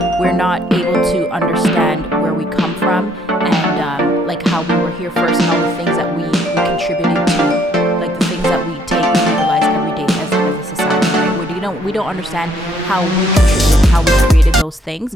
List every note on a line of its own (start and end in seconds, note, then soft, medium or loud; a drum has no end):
0.00 0.08 F5 medium
0.00 impact medium
0.13 0.20 F5 medium
0.24 0.92 F3 medium
0.24 0.92 A3 medium
0.24 0.92 C4 medium
0.24 0.92 A4 medium
0.24 0.92 C5 medium
0.71 snare loud
0.83 0.92 C5 medium
0.94 1.12 F3 medium
0.94 1.12 A3 medium
0.94 1.12 C4 medium
0.94 1.12 A4 medium
0.94 1.12 C5 medium
0.94 1.02 D5 medium
1.06 1.14 D5 medium
1.41 1.50 F3 medium
1.41 1.50 A3 medium
1.41 1.50 C4 medium
1.41 1.50 A4 medium
1.41 1.50 D5 medium
1.53 1.74 F3 medium
1.53 1.74 A3 medium
1.53 1.74 C4 medium
1.53 1.74 A4 medium
1.53 1.74 D5 medium
1.65 snare loud
1.77 1.94 F3 medium
1.77 1.94 A3 medium
1.77 1.94 C4 medium
1.77 1.94 A4 medium
1.77 1.94 D5 loud
2.12 2.79 F#3 medium
2.12 2.79 A3 medium
2.12 2.79 D4 medium
2.12 2.79 A4 medium
2.12 2.79 D5 medium
2.59 snare loud
2.82 3.00 F#3 medium
2.82 3.00 A3 medium
2.82 3.00 D4 medium
2.82 3.00 A4 medium
2.82 2.99 C5 medium
3.29 3.38 F#3 medium
3.29 3.38 A3 medium
3.29 3.38 D4 medium
3.29 3.38 A4 medium
3.29 3.38 F#5 medium
3.40 3.61 F#3 medium
3.40 3.61 A3 medium
3.40 3.61 D4 medium
3.40 3.61 A4 medium
3.40 3.61 F#5 medium
3.52 snare loud
3.64 3.81 F#3 medium
3.64 3.81 A3 medium
3.64 3.81 D4 medium
3.64 3.81 A4 medium
3.64 3.81 F#5 loud
3.99 4.67 F3 medium
3.99 4.67 A#3 medium
3.99 4.67 D4 medium
3.99 4.67 A#4 medium
3.99 4.67 D5 medium
4.46 snare loud
4.69 4.87 F3 medium
4.69 4.87 A#3 medium
4.69 4.87 D4 medium
4.69 4.87 A#4 medium
4.69 4.87 C5 medium
5.16 5.25 F3 medium
5.16 5.25 A#3 medium
5.16 5.25 D4 medium
5.16 5.25 A#4 medium
5.16 5.25 F5 medium
5.28 5.49 F3 medium
5.28 5.49 A#3 medium
5.28 5.49 D4 medium
5.28 5.49 A#4 medium
5.28 5.49 F5 medium
5.40 snare loud
5.51 5.69 F3 medium
5.51 5.69 A#3 medium
5.51 5.69 D4 medium
5.51 5.69 A#4 medium
5.51 5.69 F5 loud
5.87 6.54 F3 medium
5.87 6.54 A#3 medium
5.87 6.54 D4 medium
5.87 6.54 G4 medium
5.87 6.54 D5 medium
6.33 snare loud
6.45 6.55 D5 medium
6.57 6.74 F3 medium
6.57 6.74 A#3 medium
6.57 6.74 D4 medium
6.57 6.74 G4 medium
6.57 6.74 C5 medium
6.57 6.71 F5 medium
6.80 6.95 D5 medium
7.04 7.13 F3 medium
7.04 7.13 A#3 medium
7.04 7.13 D4 medium
7.04 7.13 G4 medium
7.04 7.13 F5 medium
7.16 7.36 F3 medium
7.16 7.36 A#3 medium
7.16 7.36 D4 medium
7.16 7.36 G4 medium
7.16 7.36 F5 medium
7.27 snare loud
7.39 7.57 F3 medium
7.39 7.56 A#3 medium
7.39 7.57 D4 medium
7.39 7.56 G4 medium
7.39 7.57 F5 loud
7.51 7.65 D5 medium
7.74 8.42 F3 medium
7.74 8.42 A3 medium
7.74 8.42 C4 medium
7.74 8.42 A4 medium
7.74 8.42 C5 medium
7.74 7.88 D5 medium
8.21 snare loud
8.44 8.62 F3 medium
8.44 8.62 A3 medium
8.44 8.62 C4 medium
8.44 8.62 A4 medium
8.44 8.62 C5 medium
8.91 9.00 F3 medium
8.91 9.00 A3 medium
8.91 9.00 C4 medium
8.91 9.00 A4 medium
8.91 9.00 D5 medium
8.91 8.99 F5 medium
9.03 9.24 F3 medium
9.03 9.24 A3 medium
9.03 9.24 C4 medium
9.03 9.24 A4 medium
9.03 9.24 D5 medium
9.03 9.10 F5 medium
9.15 snare loud
9.26 9.44 F3 medium
9.26 9.44 A3 medium
9.26 9.44 C4 medium
9.26 9.44 A4 medium
9.26 9.44 D5 loud
9.38 9.66 G5 medium
9.62 10.29 F#3 medium
9.62 10.29 A3 medium
9.62 10.29 D4 medium
9.62 10.29 A4 medium
9.62 10.29 D5 medium
9.62 riser medium
10.08 snare loud
10.32 10.49 F#3 medium
10.32 10.49 A3 medium
10.32 10.49 D4 medium
10.32 10.49 A4 medium
10.32 10.49 C5 medium
10.79 10.88 F#3 medium
10.79 10.88 A3 medium
10.79 10.88 D4 medium
10.79 10.88 A4 medium
10.79 10.88 F#5 medium
10.90 11.11 F#3 medium
10.90 11.11 A3 medium
10.90 11.11 D4 medium
10.90 11.11 A4 medium
10.90 11.11 F#5 medium
11.02 snare loud
11.14 11.31 F#3 medium
11.14 11.31 A3 medium
11.14 11.31 D4 medium
11.14 11.31 A4 medium
11.14 11.31 F#5 loud
13.36 14.05 G1 loud
13.36 14.04 F3 medium
13.36 14.04 A#3 medium
13.36 14.04 D4 medium
13.36 14.04 G4 medium
13.36 14.04 D5 medium
13.36 kick loud
13.36 closed hi-hat loud
13.36 crash loud
13.36 shaker medium
13.48 closed hi-hat soft
13.48 shaker soft
13.60 open hi-hat loud
13.72 closed hi-hat soft
13.72 shaker medium
13.83 kick loud
13.83 snare loud
13.83 closed hi-hat loud
13.83 shaker medium
13.95 closed hi-hat soft
13.95 shaker soft
14.07 14.22 G1 loud
14.07 14.24 F3 medium
14.07 14.24 A#3 medium
14.07 14.24 D4 medium
14.07 14.24 G4 medium
14.07 14.24 C5 loud
14.07 14.24 C5 medium
14.07 open hi-hat medium
14.19 closed hi-hat soft
14.19 shaker medium
14.30 kick loud
14.30 closed hi-hat loud
14.30 shaker medium
14.42 closed hi-hat soft
14.42 shaker soft
14.54 14.62 G1 loud
14.54 14.62 F3 medium
14.54 14.62 A#3 medium
14.54 14.62 D4 medium
14.54 14.62 G4 medium
14.54 14.62 F5 medium
14.54 open hi-hat loud